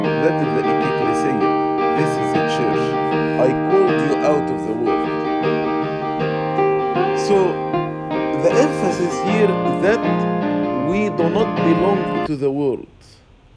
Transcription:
X:1
M:4/4
L:1/16
Q:"Swing 16ths" 1/4=78
K:Eb
V:1 name="Nylon-string guitar"
E12 z4 | z16 | z2 G2 G4 F2 E6 | D2 F2 E2 D8 z2 |]
V:2 name="Steel-string acoustic guitar"
[E,B,EG]2 [E,B,EG] [B,EG] [E,B,EG] [B,EG]2 [B,EG]2 [B,EG] [E,B,EG] [B,EG] [E,B,EG]2 [E,B,EG] [B,EG] | [E,B,EG]3 [B,EG] [E,B,EG] [B,EG]4 [B,EG] [E,B,EG] [B,EG] [E,B,EG] [B,EG] [E,B,EG] [B,EG] | [E,B,CG]3 [B,CG] [E,B,CG]2 [E,B,CG]4 [E,B,CG]2 [E,B,CG]2 [E,B,CG] [B,CG] | [B,,F,A,DF]3 [A,DF] [B,,F,A,F]2 [F,A,DF] [A,DF]3 [F,A,DF] [A,DF] [B,,F,A,DF]2 [F,A,DF] [A,DF] |]
V:3 name="Fingered electric bass" clef=bass
E,,3 D,,3 D,,4 C,,2 z D,, C,, D,, | E,,6 F,,6 E,,2 D,,2 | E,,6 E,,2 E,2 E,,2 E,,2 A,,,2 | B,,,6 B,,,2 B,,2 B,,,4 D,,2 |]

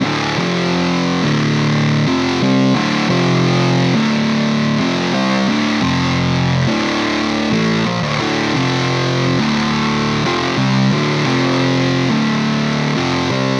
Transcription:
X:1
M:4/4
L:1/16
Q:1/4=88
K:Dm
V:1 name="Distorted electric guitar" clef=bass
[D,,A,,D,]2 [F,,C,F,]4- [F,,C,F,] [D,,A,,D,]4- [D,,A,,D,] [F,,C,F,]2 [C,G,C]2 | [D,,A,,D,]2 [F,,C,F,]4- [F,,C,F,] [D,,A,,D,]4- [D,,A,,D,] [F,,C,F,]2 [C,G,C]2 | [D,,A,,D,]2 [F,,C,F,]4- [F,,C,F,] [D,,A,,D,]4- [D,,A,,D,] [A,,E,A,]2 [B,,F,] [D,,A,,] | [D,,A,,D,]2 [F,,C,F,]4- [F,,C,F,] [D,,A,,D,]4- [D,,A,,D,] [F,,C,F,]2 [C,G,C]2 |
[D,,A,,D,]2 [F,,C,F,]4- [F,,C,F,] [D,,A,,D,]4- [D,,A,,D,] [F,,C,F,]2 [C,G,C]2 |]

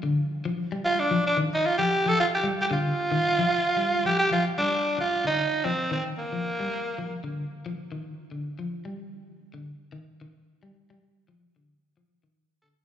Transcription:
X:1
M:4/4
L:1/16
Q:"Swing 16ths" 1/4=112
K:Gm
V:1 name="Tenor saxophone"
z6 F D2 D2 E F G2 A | F G2 G F8- F2 G G | F2 D3 F2 E3 C2 C2 B,2- | B,6 z8 z2 |
z16 | z12 z2 A z |]
V:2 name="Clean electric guitar" clef=bass
D,2 z F,2 G,2 z F,2 E,2 z F,2 F,- | F, z G,2 D,2 z E,2 F,2 z G,2 F,2 | F,2 G,2 z3 D,2 z F,2 E,2 z F,- | F, G,2 z F,2 D,2 z F,2 E,2 z D,2 |
F,2 G,2 z3 D,2 z E,2 E,2 z G,- | G, G,2 z F,2 D,2 z F,2 E,2 z D,2 |]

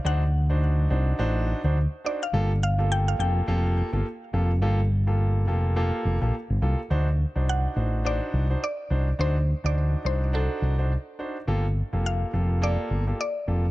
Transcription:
X:1
M:4/4
L:1/16
Q:"Swing 16ths" 1/4=105
K:Dphr
V:1 name="Synth pluck"
^f12 z2 d =f- | f2 f2 g f g8- g2- | g12 z4 | z4 ^f4 d4 d4 |
c3 d3 c2 A6 z2 | z4 f4 d4 d4 |]
V:2 name="Grand piano"
[DE^Fc] z2 [DEFc]3 [DEFc]2 [DEFc]3 [DEFc] z2 [DEFc] z | [B,FGA] z2 [B,FGA]3 [B,FGA]2 [B,FGA]3 [B,FGA] z2 [B,FGA] z | [B,FGA] z2 [B,FGA]3 [B,FGA]2 [B,FGA]3 [B,FGA] z2 [B,FGA] z | [DE^Fc] z2 [DEFc]3 [DEFc]2 [DEFc]3 [DEFc] z2 [DEFc] z |
[DE^Fc] z2 [DEFc]3 [DEFc]2 [DEFc]3 [DEFc] z2 [DEFc] z | [B,FGA] z2 [B,FGA]3 [B,FGA]2 [B,FGA]3 [B,FGA] z2 [B,FGA] z |]
V:3 name="Fingered electric bass" clef=bass
D,,6 C,,2 A,,,3 D,,2 z3 | G,,,6 F,,,2 F,,,3 G,,, z2 F,,,2 | G,,,6 F,,,4 F,,, B,,, z G,,, C,, z | D,,3 C,,3 A,,,4 C,,2 z2 C,,2 |
D,,3 D,,3 C,,4 C,,3 z3 | G,,,3 F,,,3 F,,,4 G,,,2 z2 F,,,2 |]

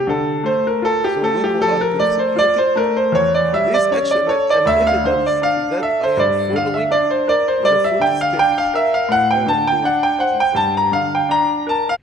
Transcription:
X:1
M:4/4
L:1/16
Q:1/4=80
K:Dm
V:1 name="Grand piano"
A2 c B A G A G A B d c d c B c | ^c d e d c d c d e f =c d f2 e c | d2 f e d c d c d e g f g f e f | ^f g a g f g f g a b =f g b2 a f |]
V:2 name="Grand piano"
D,2 A,2 F2 A,2 F,2 A,2 F2 A,2 | E,,2 G,2 ^C2 A2 D,,2 D,2 D2 A2 | G,,2 D,2 D2 B2 G,2 D,2 D2 B2 | A,,2 D,2 D2 c2 G,,2 D,2 D2 B2 |]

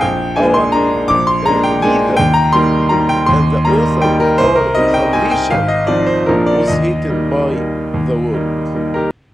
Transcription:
X:1
M:3/4
L:1/8
Q:1/4=161
K:Eb
V:1 name="Grand piano"
g2 a c' b2 | d' c' b g a2 | g b c'2 b g | c'2 b2 g B |
c B e g a g | f e d c B d | e6- | e4- e [GB] |]
V:2 name="Grand piano"
B,,,2 [A,B,D]2 [A,B,D]2 | B,,,2 [A,B,D]2 [A,B,D]2 | E,,2 [G,B,E]2 [G,B,E]2 | E,,2 [G,B,E]2 [G,B,E]2 |
C,,2 [G,CE]2 [G,CE]2 | A,,,2 [F,CE]2 [B,,,F,B,D]2 | E,,2 [G,B,E]2 [G,B,E]2 | E,,2 [G,B,E]2 [G,B,E]2 |]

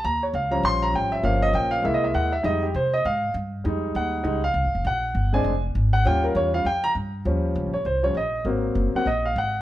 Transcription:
X:1
M:4/4
L:1/8
Q:"Swing" 1/4=200
K:Ebmix
V:1 name="Grand piano"
b d f b c' b g _f | f e g f (3=e ^d e _g e | e G c e f2 z2 | z2 _g3 f3 |
_g3 a2 z2 g | g B d f g b z2 | z3 d c d e2 | z3 _g e f g2 |]
V:2 name="Grand piano"
z3 [F,G,D]4- [F,G,D] | [F,B,D]4 [^G,B,=E]3 z | [G,A,E] z6 z | [G,A,E]4 [G,A,E] z3 |
z3 [A,C=D] z4 | [G,DF]3 [G,DF] z4 | [F,G,D]3 z2 [F,G,D] z2 | [_G,B,C]3 [G,B,C] z4 |]
V:3 name="Upright bass" clef=bass
E,,2 D,,2 B,,,2 A,,,2 | G,,,2 B,,,2 C,,2 ^D,,2 | F,,2 C,2 A,,2 G,,2 | F,,2 E,,2 D,,2 (3C,, A,,, F,,, |
B,,,2 G,,,2 F,,,2 A,,,2 | E,,2 _F,,2 =F,,2 G,,2 | E,,2 (3D,, B,,, G,,, C,,2 B,,,2 | A,,,2 _G,,, z B,,,2 A,,,2 |]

